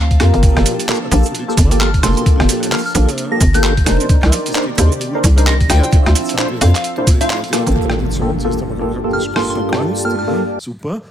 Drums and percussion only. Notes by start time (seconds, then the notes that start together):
0.11 kick, closed hi-hat
0.20 cross-stick, open hi-hat
0.34 closed hi-hat
0.43 kick, closed hi-hat, cabasa
0.57 cross-stick, closed hi-hat
0.66 open hi-hat, cabasa
0.80 closed hi-hat, cabasa
0.89 clap, cabasa
1.12 open hi-hat, cabasa
1.25 cabasa
1.35 closed hi-hat, cabasa
1.57 kick, open hi-hat, cabasa
1.71 closed hi-hat, cabasa
1.80 clap, cabasa
1.94 kick, closed hi-hat
2.03 cross-stick, open hi-hat, cabasa
2.17 closed hi-hat, cabasa
2.26 kick, closed hi-hat, cabasa
2.40 cross-stick, closed hi-hat
2.49 open hi-hat, cabasa
2.63 closed hi-hat, cabasa
2.72 clap, cabasa
2.95 open hi-hat, cabasa
3.09 open hi-hat, cabasa
3.18 closed hi-hat, cabasa
3.41 kick, open hi-hat, cabasa
3.54 closed hi-hat, cabasa
3.63 clap, cabasa
3.77 kick, closed hi-hat
3.86 cross-stick, open hi-hat, cabasa
4.00 closed hi-hat, cabasa
4.09 kick, closed hi-hat, cabasa
4.23 cross-stick, closed hi-hat
4.32 open hi-hat, cabasa
4.46 closed hi-hat, cabasa
4.55 clap, cabasa
4.78 open hi-hat, cabasa
4.92 cabasa
5.01 closed hi-hat, cabasa
5.24 kick, open hi-hat, cabasa
5.38 closed hi-hat, cabasa
5.47 clap, cabasa
5.61 kick, closed hi-hat
5.70 cross-stick, open hi-hat, cabasa
5.83 closed hi-hat, cabasa
5.93 kick, closed hi-hat, cabasa
6.06 cross-stick, closed hi-hat
6.15 open hi-hat, cabasa
6.29 closed hi-hat, cabasa
6.38 clap, cabasa
6.61 open hi-hat, cabasa
6.75 clap, open hi-hat, cabasa
6.84 closed hi-hat, cabasa
7.07 kick, open hi-hat, cabasa
7.21 closed hi-hat, cabasa
7.30 clap, cabasa
7.44 closed hi-hat
7.53 cross-stick, open hi-hat, cabasa
7.67 closed hi-hat, cabasa
7.90 cross-stick
9.36 cross-stick
9.73 cross-stick